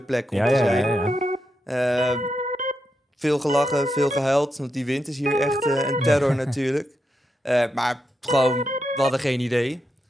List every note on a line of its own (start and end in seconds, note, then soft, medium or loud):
0.45 0.68 G#4 medium
0.70 0.81 F#4 loud
0.84 1.06 G#4 medium
1.07 1.19 F#4 medium
1.21 1.35 F#4 medium
1.98 2.55 B4 medium
2.59 2.71 C5 loud
3.50 4.07 B4 medium
4.11 4.18 C#5 loud
5.26 5.60 G#4 loud
5.62 5.74 A#4 loud
5.77 5.99 B4 medium
6.01 6.13 C#5 loud
8.28 8.63 B4 loud
8.66 8.78 C5 loud
8.82 9.03 C#5 medium
9.04 9.10 D#5 loud